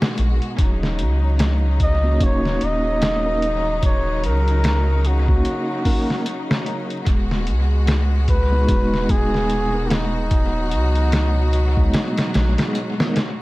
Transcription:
Already playing: B2 G#3 F#4
0.02 snare
0.18 A#1, closed hi-hat
0.42 closed hi-hat
0.58 D#1 C#3 F#3 D#4, kick, closed hi-hat
0.83 snare
0.99 C#2, closed hi-hat
1.39 snare, closed hi-hat
1.80 D#5, kick, closed hi-hat
2.03 A#3 C#4 D#4 F#4
2.20 D#1 A#3 C#4 D#4 F#4, kick, closed hi-hat
2.24 C#5
2.45 snare
2.61 D#1 D#5, closed hi-hat
3.02 snare, closed hi-hat
3.25 A#3 C#4 D#4 A#4
3.42 closed hi-hat
3.83 D#1 C#5, kick, closed hi-hat
4.24 C#2 A#4, closed hi-hat
4.48 closed hi-hat
4.64 snare, closed hi-hat
5.05 F#4, closed hi-hat
5.28 A#3 C#4 D#4 F#4, kick
5.45 closed hi-hat
5.85 A#3 C#4 D#4 A#4, kick, open hi-hat
6.10 snare
6.26 closed hi-hat
6.51 snare
6.66 closed hi-hat
6.90 closed hi-hat
7.07 D#1 B2 G#3 F#4, kick, closed hi-hat
7.31 snare
7.47 C#2, closed hi-hat
7.87 snare, closed hi-hat
8.28 B4, kick, closed hi-hat
8.52 G#3 B3 D#4 F#4
8.67 D#1 G#3 B3 D#4 F#4, kick, closed hi-hat
8.94 snare
9.09 D#1 G#4, kick, closed hi-hat
9.34 snare
9.50 closed hi-hat
9.73 G#3 B3 D#4 A#4
9.90 D#4, snare, closed hi-hat
10.30 D#1 F#3, kick, closed hi-hat
10.71 C#2, closed hi-hat
10.95 closed hi-hat
11.12 snare, closed hi-hat
11.53 closed hi-hat
11.76 G#3 B3 D#4 F#4, kick
11.94 snare, closed hi-hat
12.18 snare, closed hi-hat
12.34 A#1, snare, closed hi-hat
12.58 G#3 B3 D#4 G#4, snare, closed hi-hat
12.75 closed hi-hat
12.98 G#3 B3 D#4 A#4, snare
13.16 snare, closed hi-hat

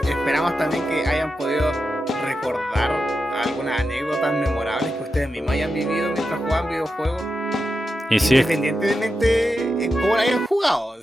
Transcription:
0.03 C#2 C#4 F#4 B4 D#5, kick, closed hi-hat
0.07 B4
0.36 closed hi-hat
0.40 G#4
0.58 C#4 F#4 B4 D#5
0.71 E4, snare, closed hi-hat
1.05 F#4, kick, closed hi-hat
1.39 C#4 E4 F#4 B4 D#5, closed hi-hat
1.60 kick
1.73 G#2, closed hi-hat
2.07 G#4, snare, closed hi-hat
2.31 A4
2.42 E2 B4, closed hi-hat
2.75 C#2 C#4 F#4 G#4 B4 C#5, kick, closed hi-hat
3.08 closed hi-hat
3.30 C#4 F#4 B4 D#5
3.43 C#2, snare, closed hi-hat
3.78 C#5, kick, closed hi-hat
4.11 C#4 F#4 B4 E5, closed hi-hat
4.46 F#2, kick, closed hi-hat
4.79 snare, closed hi-hat
5.14 kick, closed hi-hat
5.35 D2
5.48 C#2 G#3 C#4 F#4 B4, kick, crash
5.81 C#5, closed hi-hat
6.16 B4, snare, closed hi-hat
6.41 A4
6.50 E2, kick, closed hi-hat
6.63 G#4
6.85 F#4, closed hi-hat
7.05 D#4 E4, kick
7.18 G#3 C#4 F#4 G#4, closed hi-hat
7.52 snare, closed hi-hat
7.87 closed hi-hat
8.21 G#2 G#3 C#4 F#4 A4, kick, closed hi-hat
8.29 A#4
8.54 closed hi-hat
8.88 snare, closed hi-hat
9.23 G#2, kick, closed hi-hat
9.57 C#2 B3 D4 F4 G#4, closed hi-hat
9.91 B3 D4 F4 G#4 C#5, kick, closed hi-hat
10.25 B4, snare, closed hi-hat

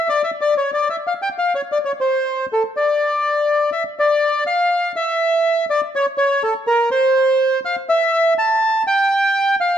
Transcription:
0.09 D5
0.24 E5
0.41 D5
0.57 C#5
0.74 D5
0.90 E5
1.07 F5
1.22 G5
1.38 F5
1.55 C#5
1.72 D5
1.85 C#5
2.01 C5
2.53 A4
2.77 D5
3.72 E5
3.99 D5
4.47 F5
4.96 E5
5.70 D5
5.95 C#5
6.18 C#5
6.43 A4
6.67 A#4
6.91 C5
7.65 F5
7.89 E5
8.38 A5
8.87 G5
9.61 F5

